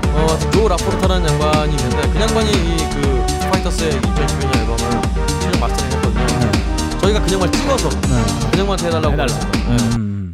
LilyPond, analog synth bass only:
\new Staff \with { instrumentName = "Analog synth bass" } { \clef bass \time 4/4 \key g \minor \tempo 4 = 120 d,16 d,16 d,16 d,16 d,16 d,16 d,16 d,,16 d,16 d,16 d,16 d,16 c,16 d,16 d,16 d,16 | d,16 d,16 d,16 d,16 d,16 d,16 d,16 d,,16 d,16 d,16 d,16 d,16 c,16 d,16 d,16 d,16 | ees,16 ees,16 ees,16 ees,16 ees,16 ees,16 ees,16 ees,,16 ees,16 ees,16 ees,16 ees,16 bes,,16 ees,16 ees,16 ees,16 | ees,16 ees,16 ees,16 ees,16 ees,16 ees,16 ees,16 ees,,16 ees,16 ees,16 ees,,16 ees,16 ees,,16 ees,16 bes,,16 ees,16 |
g,,16 g,,16 g,,16 g,,16 g,,16 g,,16 g,,16 g,16 g,,16 g,,16 g,,16 g,,16 d,,16 g,,16 g,,16 g,,16 | }